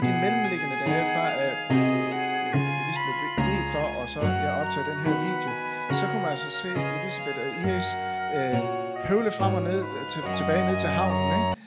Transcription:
0.02 harpsichord B2, cello B2, oboe G#4, violin F#5
0.44 violin G#5
0.86 harpsichord D#3 B3 D#4 G#4, cello D#3, violin F#5
1.28 violin F5
1.70 cello C3, harpsichord C3 D#4 F#4 G#4, oboe G#4, violin D#5
2.11 violin F#5
2.53 harpsichord C#3, cello C#3, oboe F4, violin G#5
2.96 violin B5
3.38 harpsichord C#2 C#4 F4 G#4, cello C#2, oboe G#4, violin A#5
3.80 violin G#5
4.21 harpsichord F#2 C#4 F#4 A#4, cello F#2, oboe F#4, violin F#5
4.63 violin A#5
5.05 harpsichord D#3 B3 F#4 B4, cello D#3, oboe B4, violin F#5
5.47 violin G#5
5.89 harpsichord C#3 C#4 F#4 A#4, cello C#3, oboe A#4, violin F#5
6.32 violin F5
6.75 harpsichord C#3 C#4 G#4 B4, cello C#3, oboe G#4, violin D#5
7.20 violin F5
7.64 harpsichord F#2, cello F#2, oboe A#4, violin F#5
8.52 cello A#2, harpsichord A#2 C#4 F#4 A#4, oboe C#5
8.96 oboe D#5
9.39 harpsichord G#2 C#4 F#4 A#4, cello G#2, oboe C#5
9.83 oboe B4, violin F5
10.22 harpsichord C#4 F#4 A#4
10.26 harpsichord F#2, cello F#2, oboe D#5, violin F#5
10.33 violin G#5
10.39 violin F#5
10.68 violin G#5
11.10 oboe C#5, violin A#5

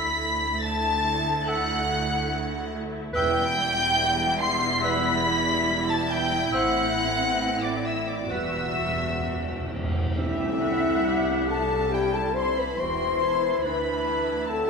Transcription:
Already playing: double bass section D2, cello section D2, french horn section A3 E4, viola section A3 E4, violin section B5 B6, flute B5
0.61 flute A5, violin section A5 A6
1.46 clarinet A4, oboe E5, violin section F#5 F#6, flute F#5
3.13 double bass section E1, cello section E2, viola section G3, french horn section B3 E4, clarinet B4, oboe E5, flute G5, violin section G6
3.17 timpani E2, viola section E4, violin section G5
4.40 flute C6, violin section C6 C7
4.82 clarinet B4, oboe E5, flute B5, violin section B5 B6
5.90 flute A5, violin section A5 A6
6.11 violin section G5 G6, flute G5
6.52 double bass section A1, cello section A2, french horn section C4, viola section C4, clarinet C5, oboe E5, flute F#5, violin section F#6
6.56 violin section F#5
7.62 flute D5, violin section D5 D6
7.85 flute E5, violin section E5 E6
8.08 violin section D5 D6, flute D5
8.29 double bass section E1, cello section E2, timpani E2, viola section G3 F#4, french horn section B3 F#4, clarinet B4, violin section E5 E6, flute E5, oboe F#5
8.40 timpani E2
8.49 timpani E2
8.56 timpani E2
8.64 timpani E2
8.73 timpani E2
8.80 timpani E2
8.88 timpani E2
8.96 timpani E2
9.04 timpani E2
9.13 timpani E2
9.20 timpani E2
9.28 timpani E2
9.36 timpani E2
9.44 timpani E2
9.52 timpani E2
9.61 timpani E2
9.67 timpani E2
9.76 timpani E2
9.84 timpani E2
9.91 timpani E2
9.99 timpani E2
10.07 timpani E2
10.15 double bass section C2, cello section C2, viola section A3 G4, clarinet C4, french horn section E4, flute E5, violin section E5, tam-tam
10.60 viola section F#5
11.04 viola section G3, clarinet G4
11.48 viola section G3, french horn section A4, violin section A5, flute A5
11.90 viola section E4, clarinet E4, french horn section G4, flute G5, violin section A5
11.94 violin section G5
12.14 french horn section A4, flute A5, violin section A5
12.34 french horn section C5, flute C6
12.38 violin section C6
12.58 french horn section B4, flute B5, violin section B5
12.77 double bass section E1, cello section E2, viola section E3, clarinet F#4, french horn section C5, violin section G5 C6, flute C6
13.22 clarinet E4, violin section A5
13.63 cello section D2, double bass section D2, clarinet D4, french horn section B4, violin section B5, flute B5
14.04 violin section A5
14.46 viola section F#3, clarinet C4, french horn section A4, violin section A5, flute A5

